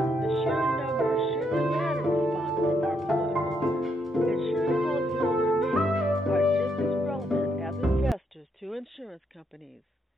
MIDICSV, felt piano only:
0, 0, Header, 1, 2, 480
1, 0, Start_track
1, 0, Tempo, 526316
1, 1381, Time_signature, 4, 2, 24, 8
1, 7404, End_track
2, 0, Start_track
2, 0, Title_t, "Felt piano"
2, 0, Program_c, 0, 0
2, 0, Control_c, 0, 64, 127
2, 0, Note_on_c, 0, 48, 61
2, 0, Note_on_c, 0, 63, 55
2, 0, Note_on_c, 0, 64, 70
2, 0, Note_on_c, 0, 67, 68
2, 0, Note_on_c, 0, 72, 64
2, 0, Note_on_c, 0, 76, 78
2, 0, Note_on_c, 0, 79, 77
2, 144, Note_off_c, 0, 48, 0
2, 293, Note_off_c, 0, 67, 0
2, 294, Note_off_c, 0, 72, 0
2, 295, Note_off_c, 0, 79, 0
2, 321, Note_off_c, 0, 64, 0
2, 418, Note_on_c, 0, 64, 63
2, 418, Note_on_c, 0, 72, 57
2, 420, Note_on_c, 0, 67, 56
2, 421, Note_off_c, 0, 76, 0
2, 421, Note_on_c, 0, 76, 66
2, 774, Note_off_c, 0, 64, 0
2, 774, Note_off_c, 0, 72, 0
2, 775, Note_off_c, 0, 67, 0
2, 775, Note_off_c, 0, 76, 0
2, 896, Note_on_c, 0, 64, 58
2, 899, Note_on_c, 0, 67, 50
2, 901, Note_on_c, 0, 72, 50
2, 902, Note_on_c, 0, 76, 65
2, 1253, Note_off_c, 0, 64, 0
2, 1254, Note_off_c, 0, 67, 0
2, 1255, Note_off_c, 0, 72, 0
2, 1256, Note_off_c, 0, 76, 0
2, 1376, Note_on_c, 0, 64, 61
2, 1379, Note_on_c, 0, 50, 50
2, 1380, Note_on_c, 0, 65, 55
2, 1381, Note_on_c, 0, 69, 58
2, 1382, Note_on_c, 0, 74, 68
2, 1393, Control_c, 0, 64, 0
2, 1400, Note_off_c, 0, 63, 0
2, 1532, Control_c, 0, 64, 127
2, 1733, Note_off_c, 0, 64, 0
2, 1735, Note_off_c, 0, 65, 0
2, 1736, Note_off_c, 0, 69, 0
2, 1736, Note_off_c, 0, 74, 0
2, 1859, Note_on_c, 0, 64, 61
2, 1860, Note_on_c, 0, 65, 54
2, 1863, Note_on_c, 0, 69, 59
2, 1863, Note_on_c, 0, 74, 69
2, 2063, Note_off_c, 0, 50, 0
2, 2214, Note_off_c, 0, 64, 0
2, 2215, Note_off_c, 0, 65, 0
2, 2216, Note_off_c, 0, 69, 0
2, 2216, Note_off_c, 0, 74, 0
2, 2339, Note_on_c, 0, 64, 60
2, 2341, Note_on_c, 0, 65, 58
2, 2344, Note_on_c, 0, 73, 54
2, 2345, Note_on_c, 0, 69, 58
2, 2400, Note_off_c, 0, 73, 0
2, 2402, Note_on_c, 0, 74, 69
2, 2580, Note_on_c, 0, 79, 58
2, 2695, Note_off_c, 0, 64, 0
2, 2696, Note_off_c, 0, 65, 0
2, 2697, Note_off_c, 0, 69, 0
2, 2726, Note_off_c, 0, 74, 0
2, 2804, Note_off_c, 0, 79, 0
2, 2817, Note_on_c, 0, 76, 66
2, 2820, Note_on_c, 0, 65, 62
2, 2821, Note_on_c, 0, 69, 65
2, 2821, Note_on_c, 0, 81, 54
2, 2822, Note_on_c, 0, 77, 75
2, 3044, Note_off_c, 0, 81, 0
2, 3059, Note_on_c, 0, 84, 62
2, 3173, Note_off_c, 0, 76, 0
2, 3175, Note_off_c, 0, 65, 0
2, 3175, Note_off_c, 0, 69, 0
2, 3176, Note_off_c, 0, 77, 0
2, 3283, Note_off_c, 0, 84, 0
2, 3300, Note_on_c, 0, 60, 74
2, 3301, Note_on_c, 0, 65, 66
2, 3303, Note_on_c, 0, 69, 67
2, 3305, Note_on_c, 0, 72, 77
2, 3313, Control_c, 0, 64, 0
2, 3469, Control_c, 0, 64, 127
2, 3655, Note_off_c, 0, 60, 0
2, 3655, Note_off_c, 0, 65, 0
2, 3656, Note_off_c, 0, 69, 0
2, 3657, Note_off_c, 0, 72, 0
2, 3777, Note_on_c, 0, 60, 71
2, 3778, Note_on_c, 0, 65, 68
2, 3782, Note_on_c, 0, 69, 65
2, 3782, Note_on_c, 0, 70, 61
2, 3839, Note_off_c, 0, 70, 0
2, 3839, Note_on_c, 0, 71, 81
2, 4133, Note_off_c, 0, 60, 0
2, 4134, Note_off_c, 0, 65, 0
2, 4136, Note_off_c, 0, 69, 0
2, 4164, Note_off_c, 0, 71, 0
2, 4257, Note_on_c, 0, 60, 65
2, 4258, Note_on_c, 0, 65, 59
2, 4260, Note_on_c, 0, 69, 57
2, 4263, Note_on_c, 0, 72, 71
2, 4613, Note_off_c, 0, 60, 0
2, 4614, Note_off_c, 0, 65, 0
2, 4614, Note_off_c, 0, 69, 0
2, 4616, Note_off_c, 0, 72, 0
2, 4739, Note_on_c, 0, 60, 56
2, 4741, Note_on_c, 0, 65, 54
2, 4742, Note_on_c, 0, 69, 52
2, 4743, Note_on_c, 0, 72, 62
2, 5094, Note_off_c, 0, 60, 0
2, 5095, Note_off_c, 0, 65, 0
2, 5095, Note_off_c, 0, 69, 0
2, 5096, Note_off_c, 0, 72, 0
2, 5222, Note_on_c, 0, 59, 63
2, 5224, Note_on_c, 0, 62, 58
2, 5226, Note_on_c, 0, 67, 57
2, 5226, Note_on_c, 0, 71, 66
2, 5227, Note_on_c, 0, 43, 52
2, 5233, Control_c, 0, 64, 0
2, 5401, Control_c, 0, 64, 127
2, 5575, Note_off_c, 0, 59, 0
2, 5576, Note_off_c, 0, 62, 0
2, 5578, Note_off_c, 0, 67, 0
2, 5578, Note_off_c, 0, 71, 0
2, 5704, Note_on_c, 0, 59, 62
2, 5705, Note_on_c, 0, 62, 54
2, 5708, Note_on_c, 0, 67, 54
2, 5710, Note_on_c, 0, 71, 68
2, 5907, Note_off_c, 0, 43, 0
2, 6056, Note_off_c, 0, 59, 0
2, 6057, Note_off_c, 0, 62, 0
2, 6058, Note_off_c, 0, 67, 0
2, 6059, Note_off_c, 0, 71, 0
2, 6181, Note_on_c, 0, 59, 58
2, 6184, Note_on_c, 0, 62, 57
2, 6187, Note_on_c, 0, 71, 65
2, 6188, Note_on_c, 0, 67, 58
2, 6535, Note_off_c, 0, 59, 0
2, 6536, Note_off_c, 0, 62, 0
2, 6538, Note_off_c, 0, 67, 0
2, 6538, Note_off_c, 0, 71, 0
2, 6659, Note_on_c, 0, 59, 65
2, 6662, Note_on_c, 0, 62, 59
2, 6663, Note_on_c, 0, 67, 64
2, 6665, Note_on_c, 0, 74, 70
2, 7013, Note_off_c, 0, 59, 0
2, 7015, Note_off_c, 0, 62, 0
2, 7016, Note_off_c, 0, 67, 0
2, 7017, Note_off_c, 0, 74, 0
2, 7144, Note_on_c, 0, 64, 66
2, 7145, Note_on_c, 0, 48, 60
2, 7145, Note_on_c, 0, 60, 72
2, 7146, Note_on_c, 0, 72, 80
2, 7147, Note_on_c, 0, 67, 63
2, 7152, Control_c, 0, 64, 0
2, 7319, Control_c, 0, 64, 127
2, 7404, Note_off_c, 0, 48, 0
2, 7404, Note_off_c, 0, 60, 0
2, 7404, Note_off_c, 0, 64, 0
2, 7404, Note_off_c, 0, 67, 0
2, 7404, Note_off_c, 0, 72, 0
2, 7404, End_track
0, 0, End_of_file